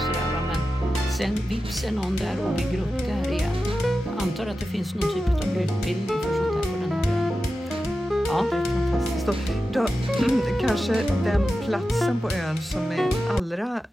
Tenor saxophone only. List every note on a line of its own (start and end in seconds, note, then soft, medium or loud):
2.20 2.32 G#3 medium
2.30 2.40 C4 medium
2.39 2.53 D#4 loud
2.51 2.63 C4 medium
2.62 2.74 C#4 medium
2.72 2.82 F3 medium
2.81 2.93 G#3 medium
2.91 3.03 C4 loud
3.02 3.14 B3 medium
3.13 3.22 C4 medium
3.21 3.33 C#4 loud
3.32 3.44 D#4 medium
3.42 3.54 F4 medium
3.53 3.64 F#4 medium
3.62 3.74 G#4 loud
3.73 3.80 A#4 medium
3.83 3.98 B4 loud
5.02 5.14 G#4 loud
5.13 5.25 F#4 medium
5.23 5.35 F4 loud
5.34 5.46 D#4 medium
5.44 5.55 C#4 medium
5.55 5.63 F#3 medium
6.09 6.25 A4 loud
6.24 6.51 A#4 loud
6.50 6.66 G#4 loud
6.65 6.90 F#4 medium
6.90 7.06 E4 medium
7.05 7.30 F4 loud
7.32 7.48 G#3 medium
7.47 7.69 C4 medium
7.70 7.88 D#4 medium
7.86 8.09 F4 medium
8.10 8.27 G#4 loud
8.25 8.51 A#4 loud
8.52 9.43 F4 loud
10.09 10.21 C#5 loud
10.19 10.31 A#4 loud
10.30 10.62 B4 loud
10.60 10.71 F#4 loud
10.70 10.83 F4 medium
10.81 10.91 G#3 medium
10.90 11.02 B3 medium
11.01 11.12 D4 loud
11.11 11.23 C#4 medium
11.21 11.32 F4 medium
11.30 11.39 G#4 loud
11.38 11.45 C#5 loud
11.44 11.52 C5 medium
11.50 11.63 A#4 medium
11.61 11.72 C#4 medium
11.70 11.82 F4 medium
11.81 11.93 G#4 loud
11.91 12.00 A#4 loud
12.01 12.09 F4 loud
12.73 12.96 D#4 medium
12.97 13.15 F#4 loud
13.14 13.40 A#4 loud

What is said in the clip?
sådär. Va? Men sen vips är någon där och bygger upp det här igen. Jag antar att det finns någon typ av utbildning för sånt här på den här ön. Ja, Det är fantastiskt. Och då, kanske den platsen på ön som är allra